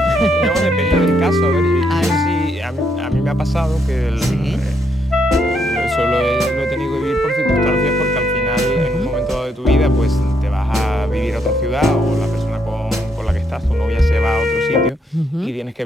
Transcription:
0.00 0.14 C2 medium
0.00 0.89 A#3 soft
0.00 0.91 D4 soft
0.00 0.93 E4 soft
0.00 0.92 G4 medium
0.00 0.17 E5 medium
0.16 0.52 E2 medium
0.16 0.45 D5 medium
0.43 0.73 C5 medium
0.55 0.89 F#2 medium
0.55 snare soft
0.71 0.99 B4 medium
0.91 3.07 F2 medium
0.91 5.29 C4 soft
0.91 2.77 D4 soft
0.91 5.31 G4 soft
0.91 5.31 A4 soft
0.91 brush sweep soft
0.98 1.28 A4 medium
1.27 1.54 G4 medium
1.53 1.82 F4 medium
1.81 2.00 E4 medium
2.02 brush sweep soft
2.02 snare soft
2.02 hi-hat pedal medium
2.09 2.52 D4 medium
2.78 5.31 D4 soft
2.78 5.30 E4 soft
3.12 4.17 C2 medium
3.12 brush sweep soft
4.21 5.27 C2 medium
4.21 brush sweep soft
4.21 snare soft
4.21 hi-hat pedal soft
5.12 5.40 E5 medium
5.31 7.10 D2 medium
5.31 7.48 C4 soft
5.31 7.48 E4 soft
5.31 7.50 F4 soft
5.31 brush sweep soft
5.31 snare soft
5.36 7.50 A4 medium
5.36 5.57 F5 medium
5.55 5.78 G5 medium
5.76 5.93 F5 medium
5.91 6.22 E5 medium
6.21 6.48 D5 medium
6.40 brush sweep soft
6.40 snare soft
6.40 hi-hat pedal medium
6.47 6.78 C5 medium
6.76 7.04 E4 soft
7.02 7.30 A4 medium
7.16 muted upright bass stroke soft
7.29 7.58 C5 medium
7.45 9.27 G1 medium
7.45 9.63 B3 soft
7.45 brush sweep soft
7.49 9.65 E4 soft
7.49 9.67 F4 medium
7.57 9.69 A4 medium
7.57 9.35 B4 medium
8.57 9.45 B4 soft
8.57 brush sweep soft
8.57 snare soft
8.57 hi-hat pedal soft
9.13 9.89 D5 soft
9.29 muted upright bass stroke soft
9.29 snare soft
9.65 11.79 C2 medium
9.65 11.82 B2 medium
9.65 11.83 D4 soft
9.65 11.80 E4 soft
9.65 brush sweep soft
9.70 11.82 G4 medium
10.74 11.45 A4 soft
10.74 brush sweep soft
10.74 snare soft
10.74 hi-hat pedal soft
11.10 11.67 B4 soft
11.46 12.03 C5 soft
11.82 13.23 A1 medium
11.82 13.99 C#4 medium
11.82 13.99 E4 medium
11.82 14.00 F4 soft
11.82 14.00 G4 medium
11.82 brush sweep soft
11.82 snare soft
12.91 brush sweep soft
12.91 snare soft
12.91 hi-hat pedal soft
13.28 13.61 E2 medium
13.63 13.97 C#2 medium
13.70 14.89 A#4 medium
13.99 14.89 D2 medium
13.99 brush sweep soft
14.73 14.89 C4 medium
14.73 14.89 E4 soft
14.73 14.89 F4 soft
14.73 14.89 C5 medium

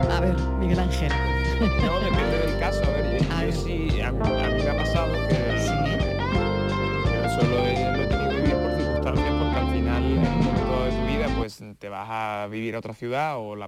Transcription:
0.00 2.08 C3 medium
0.00 2.10 C4 medium
0.00 kick loud
0.00 closed hi-hat medium
0.05 1.81 C2 loud
0.05 2.11 F4 medium
0.09 2.13 A#4 medium
0.38 closed hi-hat soft
0.73 kick medium
0.73 closed hi-hat soft
1.09 1.63 A#4 medium
1.09 finger snap medium
1.09 closed hi-hat medium
1.44 closed hi-hat medium
1.63 1.80 D5 medium
1.79 2.11 F#1 medium
1.79 2.16 C5 medium
1.79 kick medium
1.79 closed hi-hat soft
2.10 4.19 G3 medium
2.10 4.20 F4 medium
2.10 kick loud
2.10 closed hi-hat medium
2.14 2.81 G1 loud
2.14 4.23 F3 medium
2.14 8.42 G3 medium
2.14 4.23 A#3 medium
2.14 8.42 G4 medium
2.14 4.22 A4 medium
2.14 3.16 D5 medium
2.20 4.23 A#4 medium
2.48 closed hi-hat soft
2.84 3.16 A1 medium
2.84 kick medium
2.84 closed hi-hat soft
3.19 3.86 F1 loud
3.19 snare loud
3.19 closed hi-hat medium
3.54 closed hi-hat medium
3.89 4.22 G#1 medium
3.89 kick medium
3.89 closed hi-hat soft
4.20 6.33 D#3 medium
4.20 6.29 A3 medium
4.20 6.31 D#4 medium
4.20 closed hi-hat medium
4.24 5.96 A1 loud
4.24 6.33 C4 medium
4.24 6.32 G4 medium
4.24 4.44 G5 loud
4.24 kick loud
4.30 6.34 C5 medium
4.44 4.61 D#5 medium
4.59 4.78 D5 medium
4.59 closed hi-hat soft
4.79 4.96 D#5 medium
4.95 5.14 C5 medium
4.95 kick medium
4.95 closed hi-hat soft
5.15 5.50 D5 medium
5.30 snare loud
5.30 closed hi-hat medium
5.50 5.65 D#5 medium
5.65 5.84 F5 medium
5.65 closed hi-hat medium
5.85 6.02 D#5 medium
6.00 6.32 F#1 medium
6.00 6.19 D5 medium
6.00 kick medium
6.00 closed hi-hat soft
6.20 6.71 C5 medium
6.32 8.44 F3 medium
6.32 8.40 G3 medium
6.32 8.44 A#3 medium
6.32 8.42 F4 medium
6.32 kick loud
6.32 closed hi-hat medium
6.36 7.02 G1 loud
6.36 8.43 A4 medium
6.41 8.45 A#4 medium
6.69 7.04 C5 medium
6.69 closed hi-hat soft
7.05 7.37 A1 medium
7.05 7.24 D5 medium
7.05 kick medium
7.05 closed hi-hat soft
7.24 7.42 F5 medium
7.40 8.07 G1 loud
7.40 7.58 D5 medium
7.40 snare loud
7.40 closed hi-hat medium
7.58 7.76 G5 medium
7.76 7.94 F5 medium
7.76 closed hi-hat medium
7.94 8.12 D5 medium
8.11 8.43 C#2 medium
8.11 8.28 F5 medium
8.11 kick medium
8.11 closed hi-hat soft
8.30 8.95 D5 medium
8.42 10.51 D3 medium
8.42 10.54 C4 medium
8.42 10.52 D4 medium
8.42 10.54 A4 medium
8.42 kick loud
8.42 closed hi-hat medium
8.47 10.18 D2 medium
8.47 10.55 D3 medium
8.47 10.55 F4 medium
8.47 10.54 F4 medium
8.52 10.55 C5 medium
8.80 closed hi-hat soft
9.16 9.53 D4 medium
9.16 kick medium
9.16 closed hi-hat soft
9.52 10.23 C4 medium
10.22 10.53 F#1 medium
10.22 10.57 A#3 medium
10.22 snare medium
10.40 snare medium
10.53 11.44 G3 medium
10.53 11.44 F4 medium
10.53 kick medium
10.53 closed hi-hat soft
10.57 11.23 G1 medium
10.57 11.23 A3 medium
10.57 11.44 A4 medium
10.63 11.44 G4 medium
10.91 closed hi-hat soft
11.27 11.44 A1 medium
11.27 11.44 C4 medium
11.27 closed hi-hat soft

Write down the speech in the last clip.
A ver, Miguel Ángel. Eh, no, depende del caso. A ver, yo, sí, a, mí me ha pasado que el, eh, yo eso lo he, tenido que vivir por circunstancias porque al final en un momento dado de tu vida pues te vas a vivir a otra ciudad o la